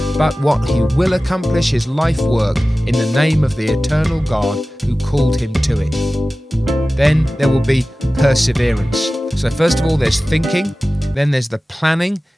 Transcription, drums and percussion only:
0.14 closed hi-hat soft
0.31 closed hi-hat medium
0.51 closed hi-hat soft
0.68 closed hi-hat medium
0.90 closed hi-hat medium
1.06 kick medium
1.06 cross-stick loud
1.06 closed hi-hat medium
1.28 closed hi-hat soft
1.44 closed hi-hat medium
1.65 closed hi-hat soft
1.81 closed hi-hat medium
2.01 closed hi-hat medium
2.19 closed hi-hat medium
2.39 closed hi-hat medium
2.56 kick loud
2.56 cross-stick medium
2.56 closed hi-hat medium
2.77 closed hi-hat soft
2.94 open hi-hat medium
3.15 closed hi-hat medium
3.30 closed hi-hat medium
3.51 closed hi-hat medium
3.67 closed hi-hat medium
3.89 closed hi-hat medium
4.04 kick medium
4.04 cross-stick medium
4.04 closed hi-hat medium
4.26 closed hi-hat medium
4.42 open hi-hat medium
4.64 closed hi-hat soft
4.80 closed hi-hat medium
5.00 closed hi-hat soft
5.17 closed hi-hat medium
5.38 closed hi-hat medium
5.55 kick loud
5.55 cross-stick loud
5.55 closed hi-hat medium
5.76 closed hi-hat soft
5.92 open hi-hat medium
6.14 closed hi-hat soft
6.30 closed hi-hat medium
6.51 closed hi-hat medium
6.68 closed hi-hat medium
6.90 closed hi-hat medium
7.05 kick medium
7.05 cross-stick medium
7.05 closed hi-hat medium
7.27 closed hi-hat medium
7.43 closed hi-hat medium
7.64 closed hi-hat soft
7.81 closed hi-hat medium
8.01 closed hi-hat medium
8.19 closed hi-hat medium
8.39 closed hi-hat medium
8.55 kick medium
8.55 cross-stick loud
8.55 closed hi-hat medium
8.77 closed hi-hat soft
8.94 open hi-hat medium
9.14 closed hi-hat medium
9.31 closed hi-hat medium
9.51 closed hi-hat medium
9.68 closed hi-hat medium
9.89 closed hi-hat medium
10.05 kick medium
10.05 cross-stick loud
10.05 closed hi-hat medium
10.27 closed hi-hat medium
10.43 closed hi-hat medium
10.65 closed hi-hat soft
10.81 closed hi-hat medium
11.02 closed hi-hat medium

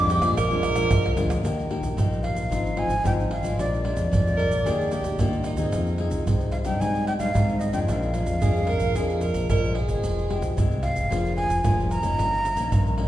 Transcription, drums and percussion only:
0.10 pandeiro medium
0.10 shaker medium
0.22 pandeiro medium
0.22 tamborim medium
0.22 shaker medium
0.22 surdo soft
0.37 pandeiro medium
0.37 tamborim medium
0.37 shaker medium
0.37 surdo medium
0.52 pandeiro soft
0.52 shaker soft
0.63 pandeiro medium
0.63 tamborim medium
0.63 shaker medium
0.76 pandeiro medium
0.76 tamborim medium
0.76 shaker medium
0.76 surdo soft
0.91 pandeiro medium
0.91 tamborim medium
0.91 shaker medium
0.91 surdo loud
1.06 pandeiro soft
1.06 tamborim medium
1.06 shaker soft
1.17 pandeiro medium
1.17 shaker medium
1.30 pandeiro medium
1.30 tamborim medium
1.30 shaker medium
1.30 surdo soft
1.45 pandeiro medium
1.45 shaker medium
1.45 surdo medium
1.59 pandeiro soft
1.59 shaker soft
1.71 pandeiro medium
1.83 pandeiro medium
1.83 shaker medium
1.83 surdo soft
1.98 pandeiro medium
1.98 shaker medium
1.98 surdo loud
2.13 pandeiro soft
2.13 shaker soft
2.24 pandeiro medium
2.36 pandeiro medium
2.36 shaker medium
2.36 surdo soft
2.52 pandeiro medium
2.52 shaker medium
2.52 surdo medium
2.66 pandeiro soft
2.66 shaker soft
2.66 surdo soft
2.77 pandeiro medium
2.90 pandeiro medium
2.90 shaker medium
2.90 surdo soft
3.05 pandeiro medium
3.05 shaker medium
3.05 surdo medium
3.20 pandeiro soft
3.20 shaker soft
3.31 pandeiro medium
3.44 pandeiro medium
3.44 shaker medium
3.44 surdo soft
3.59 pandeiro medium
3.59 shaker medium
3.59 surdo medium
3.74 pandeiro soft
3.74 shaker soft
3.85 pandeiro medium
3.97 pandeiro medium
3.97 shaker medium
3.97 surdo soft
4.13 pandeiro medium
4.13 shaker medium
4.13 surdo loud
4.27 pandeiro soft
4.27 shaker soft
4.39 pandeiro medium
4.51 pandeiro medium
4.51 shaker medium
4.51 surdo soft
4.66 pandeiro medium
4.66 shaker medium
4.66 surdo medium
4.81 pandeiro soft
4.81 shaker soft
4.81 surdo soft
4.92 pandeiro medium
4.92 shaker medium
5.04 pandeiro medium
5.04 shaker medium
5.04 surdo soft
5.19 pandeiro medium
5.19 shaker medium
5.19 surdo medium
5.33 pandeiro soft
5.33 shaker soft
5.44 pandeiro medium
5.44 shaker medium
5.57 pandeiro medium
5.57 shaker medium
5.57 surdo soft
5.72 pandeiro medium
5.72 shaker medium
5.72 surdo medium
5.86 pandeiro soft
5.86 shaker soft
5.98 pandeiro medium
6.11 pandeiro medium
6.11 shaker medium
6.11 surdo soft
6.27 pandeiro medium
6.27 shaker medium
6.27 surdo loud
6.41 pandeiro soft
6.41 shaker soft
6.52 pandeiro medium
6.65 pandeiro medium
6.65 shaker medium
6.65 surdo soft
6.81 pandeiro medium
6.81 shaker medium
6.81 surdo medium
6.95 pandeiro soft
6.95 shaker soft
7.07 pandeiro medium
7.20 pandeiro medium
7.20 shaker medium
7.20 surdo soft
7.35 pandeiro medium
7.35 shaker medium
7.35 surdo loud
7.49 pandeiro soft
7.49 shaker soft
7.61 pandeiro medium
7.61 shaker medium
7.73 pandeiro medium
7.73 shaker medium
7.73 surdo soft
7.88 pandeiro medium
7.88 shaker medium
7.88 surdo medium
8.02 pandeiro soft
8.02 shaker soft
8.14 pandeiro medium
8.14 shaker medium
8.26 pandeiro medium
8.26 shaker medium
8.26 surdo soft
8.42 pandeiro medium
8.42 shaker medium
8.42 surdo medium
8.56 pandeiro soft
8.56 shaker soft
8.67 pandeiro medium
8.80 pandeiro medium
8.80 shaker medium
8.80 surdo soft
8.95 pandeiro medium
8.95 shaker medium
8.95 surdo medium
9.10 pandeiro soft
9.10 shaker soft
9.21 pandeiro medium
9.21 shaker medium
9.34 pandeiro medium
9.34 shaker medium
9.34 surdo soft
9.50 pandeiro medium
9.50 shaker medium
9.50 surdo medium
9.64 pandeiro soft
9.64 shaker soft
9.75 pandeiro medium
9.88 pandeiro medium
9.88 shaker medium
9.88 surdo soft
10.03 pandeiro medium
10.03 shaker medium
10.03 surdo medium
10.19 pandeiro soft
10.19 shaker soft
10.30 pandeiro medium
10.42 pandeiro medium
10.42 shaker medium
10.42 surdo soft
10.58 pandeiro medium
10.58 shaker medium
10.58 surdo loud
10.71 pandeiro soft
10.71 shaker soft
10.83 pandeiro medium
10.96 pandeiro medium
10.96 shaker medium
10.96 surdo soft
11.12 pandeiro medium
11.12 shaker medium
11.12 surdo medium
11.26 pandeiro soft
11.26 shaker soft
11.38 pandeiro medium
11.50 pandeiro medium
11.50 shaker medium
11.50 surdo soft
11.64 pandeiro medium
11.64 shaker medium
11.64 surdo loud
11.80 pandeiro soft
11.80 shaker soft
11.91 pandeiro medium
11.91 shaker medium
12.03 pandeiro medium
12.03 shaker medium
12.03 surdo soft
12.19 pandeiro medium
12.19 shaker medium
12.19 surdo medium
12.33 pandeiro soft
12.33 shaker soft
12.45 pandeiro medium
12.45 shaker medium
12.57 pandeiro medium
12.57 shaker medium
12.57 surdo soft
12.72 pandeiro medium
12.72 shaker medium
12.72 surdo loud
12.87 pandeiro soft
12.87 shaker soft
12.98 pandeiro medium

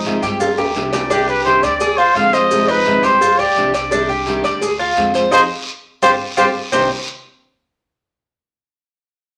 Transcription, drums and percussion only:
0.05 cowbell medium
0.05 short guiro medium
0.05 maracas soft
0.23 cowbell medium
0.23 short guiro medium
0.23 maracas medium
0.40 cowbell loud
0.40 high bongo medium
0.40 long guiro medium
0.40 maracas loud
0.58 high bongo loud
0.58 maracas soft
0.75 cowbell medium
0.75 low bongo medium
0.75 short guiro medium
0.75 maracas soft
0.93 cowbell medium
0.93 low bongo loud
0.93 short guiro medium
0.93 maracas medium
1.10 cowbell loud
1.10 long guiro medium
1.10 maracas medium
1.29 maracas soft
1.45 cowbell medium
1.45 short guiro medium
1.45 maracas soft
1.63 cowbell medium
1.63 short guiro medium
1.63 maracas medium
1.80 cowbell loud
1.80 long guiro medium
1.80 maracas medium
1.99 maracas soft
2.16 cowbell medium
2.16 short guiro medium
2.16 maracas soft
2.33 cowbell medium
2.33 short guiro medium
2.33 maracas medium
2.50 cowbell loud
2.50 long guiro medium
2.50 maracas medium
2.69 maracas soft
2.86 cowbell medium
2.86 short guiro medium
2.86 maracas soft
3.04 cowbell medium
3.04 short guiro medium
3.04 maracas medium
3.21 cowbell loud
3.21 long guiro medium
3.21 maracas loud
3.39 maracas soft
3.56 cowbell medium
3.56 short guiro medium
3.56 maracas soft
3.74 cowbell medium
3.74 short guiro medium
3.74 maracas medium
3.91 cowbell loud
3.91 long guiro medium
3.91 maracas medium
4.10 maracas soft
4.26 cowbell medium
4.26 short guiro medium
4.26 maracas soft
4.44 cowbell medium
4.44 short guiro medium
4.44 maracas medium
4.61 cowbell loud
4.61 long guiro medium
4.61 maracas loud
4.80 maracas soft
4.97 cowbell medium
4.97 short guiro medium
4.97 maracas soft
5.14 cowbell medium
5.14 short guiro medium
5.14 maracas medium
5.32 cowbell loud
5.32 long guiro medium
5.32 maracas loud
6.02 cowbell loud
6.02 long guiro loud
6.02 maracas loud
6.37 cowbell loud
6.37 long guiro loud
6.37 maracas loud
6.73 low bongo medium
6.73 long guiro loud
6.73 maracas loud

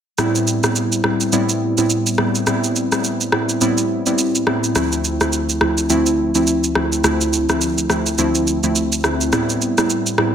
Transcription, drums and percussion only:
0.18 cross-stick medium
0.18 shaker medium
0.35 shaker soft
0.47 shaker medium
0.64 cross-stick medium
0.64 shaker medium
0.76 shaker medium
0.92 shaker soft
1.04 cross-stick medium
1.21 shaker soft
1.33 shaker medium
1.49 shaker medium
1.78 shaker soft
1.90 shaker medium
2.07 shaker medium
2.18 cross-stick medium
2.35 shaker soft
2.47 cross-stick medium
2.47 shaker medium
2.64 shaker medium
2.76 shaker medium
2.92 cross-stick medium
2.92 shaker medium
3.04 shaker medium
3.21 shaker medium
3.32 cross-stick medium
3.49 shaker soft
3.61 shaker medium
3.78 shaker medium
4.06 shaker soft
4.18 shaker medium
4.35 shaker medium
4.47 cross-stick medium
4.64 shaker soft
4.76 cross-stick medium
4.76 shaker medium
4.92 shaker soft
5.04 shaker medium
5.21 cross-stick medium
5.21 shaker medium
5.33 shaker medium
5.49 shaker soft
5.61 cross-stick medium
5.78 shaker soft
5.90 shaker medium
6.06 shaker medium
6.35 shaker soft
6.47 shaker medium
6.64 shaker medium
6.75 cross-stick medium
6.92 shaker soft
7.04 cross-stick medium
7.04 shaker medium
7.21 shaker soft
7.33 shaker medium
7.49 cross-stick medium
7.49 shaker medium
7.61 shaker medium
7.78 shaker medium
7.90 cross-stick medium
7.90 shaker medium
8.06 shaker soft
8.18 shaker medium
8.35 shaker medium
8.47 shaker soft
8.63 shaker soft
8.76 shaker medium
8.92 shaker medium
9.04 cross-stick medium
9.04 shaker soft
9.21 shaker soft
9.33 cross-stick loud
9.33 shaker medium
9.49 shaker soft
9.62 shaker medium
9.78 cross-stick medium
9.78 shaker medium
9.90 shaker medium
10.06 shaker medium
10.18 cross-stick medium

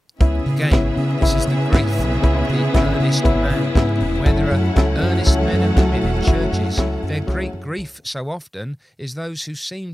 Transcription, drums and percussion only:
0.21 kick loud
0.21 closed hi-hat medium
0.46 open hi-hat medium
0.61 closed hi-hat medium
0.71 kick loud
0.71 snare loud
0.71 closed hi-hat medium
0.97 open hi-hat medium
1.11 closed hi-hat soft
1.22 kick medium
1.22 closed hi-hat medium
1.37 snare soft
1.47 open hi-hat medium
1.62 closed hi-hat soft
1.73 kick loud
1.73 snare loud
1.73 closed hi-hat medium
1.98 open hi-hat medium
2.13 closed hi-hat soft
2.23 kick loud
2.23 closed hi-hat medium
2.49 open hi-hat medium
2.64 closed hi-hat soft
2.74 kick loud
2.74 snare loud
2.74 closed hi-hat medium
3.00 open hi-hat medium
3.14 closed hi-hat soft
3.25 kick loud
3.25 closed hi-hat medium
3.50 open hi-hat medium
3.64 closed hi-hat soft
3.75 kick loud
3.75 snare loud
3.75 closed hi-hat medium
4.01 open hi-hat medium
4.16 closed hi-hat soft
4.26 kick loud
4.26 closed hi-hat medium
4.51 open hi-hat medium
4.66 closed hi-hat soft
4.76 kick loud
4.76 snare loud
4.76 closed hi-hat medium
5.02 open hi-hat medium
5.15 closed hi-hat medium
5.27 kick medium
5.27 closed hi-hat medium
5.42 snare soft
5.52 open hi-hat medium
5.66 closed hi-hat soft
5.77 kick loud
5.77 snare loud
5.77 closed hi-hat medium
6.01 open hi-hat medium
6.17 closed hi-hat soft
6.27 kick loud
6.27 closed hi-hat medium
6.52 open hi-hat medium
6.67 closed hi-hat soft
6.77 kick loud
6.77 snare loud
6.77 closed hi-hat medium
7.03 open hi-hat medium
7.16 closed hi-hat soft
7.28 kick loud
7.28 snare medium
7.53 high tom medium
7.68 high tom medium
7.78 kick loud
7.93 mid tom medium
8.03 floor tom loud
8.17 floor tom medium

